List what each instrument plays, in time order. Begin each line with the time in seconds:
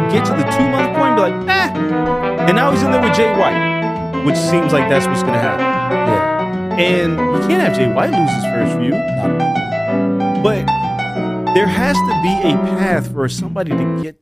Already playing: trombone A3
0.13 upright bass A2, grand piano G3 G4 G5, trombone B3
0.29 trombone C#4, grand piano E4 E5 E6
0.46 grand piano A3 A4 A5, trombone C#4
0.61 upright bass B1
0.78 grand piano F#3 F#4 F#5, trombone D4
0.94 grand piano D#3 D#4 D#5, trombone D#4
1.26 grand piano F#3 F#4 F#5
1.41 upright bass F#2
1.58 grand piano A3 A4 A5
1.75 grand piano D#3 D#4 D#5
1.89 upright bass E2, trombone B3
2.06 grand piano B3 B4 B5
2.23 trombone G3
2.37 grand piano E3 E4 E5, trombone B3
2.69 upright bass G2, grand piano G3 G4 G5, trombone C4
2.86 trombone D4, grand piano E4 E5 E6
3.01 grand piano B3 B4 B5, trombone D4
3.17 upright bass E2
3.33 grand piano A3 A4 A5, trombone E4
3.50 grand piano E3 E4 E5, trombone E4
3.82 grand piano A3 A4 A5
3.96 upright bass E2
4.13 grand piano C4 C5 C6
4.29 grand piano E3 E4 E5
4.45 upright bass F#2, trombone C4
4.62 grand piano C4 C5 C6
4.78 trombone A3
4.94 grand piano F#3 F#4 F#5, trombone C4
5.25 upright bass C2, grand piano A3 A4 A5, trombone D4
5.42 trombone C4, grand piano F#4 F#5 F#6
5.58 grand piano C4 C5 C6, trombone C4
5.73 upright bass B1
5.90 grand piano F#3 F#4 F#5, trombone D4
6.06 grand piano D#3 D#4 D#5, trombone D#4
6.38 grand piano F#3 F#4 F#5
6.53 upright bass F#2
6.70 grand piano A3 A4 A5
6.86 grand piano D#3 D#4 D#5
7.01 upright bass E2
7.17 grand piano B3 B4 B5
7.32 grand piano G3 D4 F#4
7.65 grand piano E5
7.80 upright bass B1
8.13 grand piano G5
8.28 upright bass C2, grand piano F#5
8.44 grand piano E5
8.59 grand piano E3 B3 D4
8.92 grand piano E5
9.08 upright bass C2
9.23 grand piano E3 B3 D4
9.40 grand piano G5
9.55 upright bass A1, grand piano F#5
9.72 grand piano E5
9.87 grand piano G3 B3 C#4
10.20 grand piano G5
10.35 upright bass C#2
10.68 grand piano A5
10.83 upright bass B1, grand piano G5
10.99 grand piano F#5
11.15 grand piano F#3 A3 D#4
11.47 grand piano A5
11.63 upright bass F#2
11.95 grand piano B5
12.11 upright bass E2, grand piano A5
12.27 grand piano G5
12.43 grand piano F#3 G3 E4
12.90 upright bass B1
13.38 upright bass E2
13.71 grand piano E3 A3 C4